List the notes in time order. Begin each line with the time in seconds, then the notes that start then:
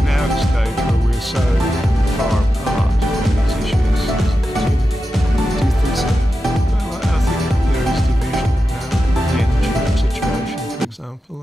Already playing: E1 E3 G3 C4 E4 G4 E5 G5
0.07 closed hi-hat, tambourine
0.18 open hi-hat
0.30 E1 C4 E4 G4 E5 G5, closed hi-hat, tambourine
0.42 kick, snare, closed hi-hat, tambourine
0.54 closed hi-hat, tambourine
0.66 cross-stick, open hi-hat
0.77 E1 C4 E4 G4 E5 G5, closed hi-hat, tambourine
0.89 kick, closed hi-hat, tambourine
1.01 closed hi-hat, tambourine
1.13 open hi-hat
1.25 closed hi-hat, tambourine
1.36 E2 C4 E4 G4 E5 G5, kick, snare, closed hi-hat, tambourine
1.48 cross-stick, closed hi-hat, tambourine
1.60 E2 C4 E4 G4 E5 A5, open hi-hat
1.72 closed hi-hat, tambourine
1.84 E1 D3 A3 B3 D4 G4 B4 G5, kick, closed hi-hat, tambourine
1.95 closed hi-hat, tambourine
2.07 open hi-hat
2.19 E1 A3 D4 G4 B4 E5, closed hi-hat, tambourine
2.31 kick, snare, closed hi-hat, tambourine
2.43 closed hi-hat, tambourine
2.54 open hi-hat
2.66 E1 A3 D4 G4 B4 G5, closed hi-hat, tambourine
2.78 kick, closed hi-hat, tambourine
2.90 snare, closed hi-hat, tambourine
3.02 E1 A3 D4 G4 B4 G5, open hi-hat
3.14 closed hi-hat, tambourine
3.25 kick, snare, closed hi-hat, tambourine
3.37 E1 A3 D4 G4 B4 E5, closed hi-hat, tambourine
3.49 open hi-hat
3.61 closed hi-hat, tambourine
3.73 E1 F#3 A3 D4 F#4 D5 F#5, kick, closed hi-hat, tambourine
3.84 closed hi-hat, tambourine
3.96 open hi-hat
4.08 E1 A3 D4 F#4 D5 E5, closed hi-hat, tambourine
4.20 kick, snare, closed hi-hat, tambourine
4.32 closed hi-hat, tambourine
4.43 cross-stick, open hi-hat
4.55 E1 A3 D4 F#4 D5 F#5, closed hi-hat, tambourine
4.67 kick, closed hi-hat, tambourine
4.79 closed hi-hat, tambourine
4.91 open hi-hat
5.03 closed hi-hat, tambourine
5.14 E2 A3 D4 F#4 D5 F#5, kick, snare, closed hi-hat, tambourine
5.26 cross-stick, closed hi-hat, tambourine
5.38 E1 A3 D4 F#4 D5 A5, open hi-hat
5.50 closed hi-hat, tambourine
5.62 E1 G3 B3 E4 G4 D5 G5, kick, closed hi-hat, tambourine
5.73 closed hi-hat, tambourine
5.85 open hi-hat
5.97 E1 B3 E4 G4 D5 F#5, closed hi-hat, tambourine
6.09 kick, snare, closed hi-hat, tambourine
6.21 closed hi-hat, tambourine
6.33 open hi-hat
6.44 E1 B3 E4 G4 D5 G5, closed hi-hat, tambourine
6.56 kick, closed hi-hat, tambourine
6.68 snare, closed hi-hat, tambourine
6.80 open hi-hat
6.92 closed hi-hat, tambourine
7.03 E1 B3 E4 G4 D5 G5, kick, snare, closed hi-hat, tambourine
7.15 closed hi-hat, tambourine
7.27 E2 B3 E4 G4 D5 A5, open hi-hat
7.39 closed hi-hat, tambourine
7.51 E1 E3 C4 E4 G4 E5 G5, kick, closed hi-hat, tambourine
7.62 closed hi-hat, tambourine
7.74 open hi-hat
7.86 E1 C4 E4 G4 E5 G5, closed hi-hat, tambourine
7.98 kick, snare, closed hi-hat, tambourine
8.10 closed hi-hat, tambourine
8.21 cross-stick, open hi-hat
8.33 E1 C4 E4 G4 E5 G5, closed hi-hat, tambourine
8.45 kick, closed hi-hat, tambourine
8.57 closed hi-hat, tambourine
8.69 open hi-hat
8.80 closed hi-hat, tambourine
8.92 E1 C4 E4 G4 E5 G5, kick, snare, closed hi-hat, tambourine
9.04 cross-stick, closed hi-hat, tambourine
9.16 E2 C4 E4 G4 E5 A5, open hi-hat
9.28 closed hi-hat, tambourine
9.39 E1 D3 A3 B3 D4 G4 B4 G5, kick, closed hi-hat, tambourine
9.51 closed hi-hat, tambourine
9.63 open hi-hat
9.75 E1 A3 D4 G4 B4 E5, closed hi-hat, tambourine
9.87 kick, snare, closed hi-hat, tambourine
9.99 closed hi-hat, tambourine
10.10 open hi-hat
10.22 E1 A3 D4 G4 B4 G5, closed hi-hat, tambourine
10.34 closed hi-hat, tambourine, swell
10.46 snare, closed hi-hat, tambourine
10.58 open hi-hat
10.70 closed hi-hat, tambourine
10.81 A3 D4 G4 B4 G5, snare, closed hi-hat